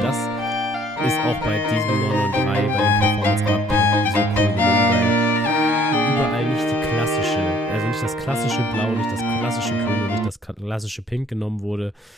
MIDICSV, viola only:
0, 0, Header, 1, 2, 480
1, 0, Start_track
1, 0, Key_signature, -3, "major"
1, 0, Tempo, 451128
1, 1043, Time_signature, 4, 2, 24, 8
1, 5824, Tempo, 466563
1, 8704, Tempo, 453172
1, 10842, End_track
2, 0, Start_track
2, 0, Title_t, "Viola"
2, 0, Program_c, 0, 41
2, 0, Note_on_c, 0, 62, 50
2, 805, Note_off_c, 0, 62, 0
2, 1048, Note_on_c, 0, 63, 45
2, 1133, Note_off_c, 0, 63, 0
2, 1300, Note_on_c, 0, 63, 47
2, 1385, Note_off_c, 0, 63, 0
2, 1536, Note_on_c, 0, 63, 44
2, 1621, Note_off_c, 0, 63, 0
2, 1761, Note_on_c, 0, 63, 47
2, 1846, Note_off_c, 0, 63, 0
2, 2007, Note_on_c, 0, 63, 51
2, 2092, Note_off_c, 0, 63, 0
2, 2254, Note_on_c, 0, 63, 43
2, 2340, Note_off_c, 0, 63, 0
2, 2496, Note_on_c, 0, 63, 51
2, 2581, Note_off_c, 0, 63, 0
2, 2730, Note_on_c, 0, 63, 50
2, 2815, Note_off_c, 0, 63, 0
2, 2962, Note_on_c, 0, 63, 57
2, 3047, Note_off_c, 0, 63, 0
2, 3215, Note_on_c, 0, 63, 59
2, 3300, Note_off_c, 0, 63, 0
2, 3452, Note_on_c, 0, 63, 55
2, 3537, Note_off_c, 0, 63, 0
2, 3693, Note_on_c, 0, 63, 56
2, 3778, Note_off_c, 0, 63, 0
2, 3933, Note_on_c, 0, 63, 62
2, 4018, Note_off_c, 0, 63, 0
2, 4172, Note_on_c, 0, 63, 56
2, 4257, Note_off_c, 0, 63, 0
2, 4399, Note_on_c, 0, 63, 64
2, 4484, Note_off_c, 0, 63, 0
2, 4642, Note_on_c, 0, 63, 59
2, 4727, Note_off_c, 0, 63, 0
2, 4874, Note_on_c, 0, 62, 68
2, 5316, Note_off_c, 0, 62, 0
2, 5346, Note_on_c, 0, 62, 66
2, 5832, Note_on_c, 0, 63, 62
2, 5847, Note_off_c, 0, 62, 0
2, 6295, Note_on_c, 0, 62, 54
2, 6311, Note_off_c, 0, 63, 0
2, 6773, Note_off_c, 0, 62, 0
2, 6780, Note_on_c, 0, 63, 48
2, 7204, Note_off_c, 0, 63, 0
2, 7248, Note_on_c, 0, 67, 54
2, 7622, Note_on_c, 0, 65, 47
2, 7637, Note_off_c, 0, 67, 0
2, 7727, Note_off_c, 0, 65, 0
2, 7733, Note_on_c, 0, 63, 50
2, 8094, Note_off_c, 0, 63, 0
2, 8098, Note_on_c, 0, 72, 57
2, 8471, Note_on_c, 0, 70, 46
2, 8487, Note_off_c, 0, 72, 0
2, 8708, Note_off_c, 0, 70, 0
2, 8714, Note_on_c, 0, 58, 35
2, 8959, Note_on_c, 0, 62, 33
2, 8975, Note_off_c, 0, 58, 0
2, 9201, Note_on_c, 0, 58, 34
2, 9217, Note_off_c, 0, 62, 0
2, 9435, Note_on_c, 0, 62, 32
2, 9450, Note_off_c, 0, 58, 0
2, 9667, Note_off_c, 0, 62, 0
2, 9673, Note_on_c, 0, 58, 36
2, 9907, Note_on_c, 0, 62, 32
2, 9922, Note_off_c, 0, 58, 0
2, 10158, Note_on_c, 0, 58, 34
2, 10174, Note_off_c, 0, 62, 0
2, 10398, Note_on_c, 0, 62, 35
2, 10414, Note_off_c, 0, 58, 0
2, 10633, Note_off_c, 0, 62, 0
2, 10646, Note_on_c, 0, 57, 34
2, 10842, Note_off_c, 0, 57, 0
2, 10842, End_track
0, 0, End_of_file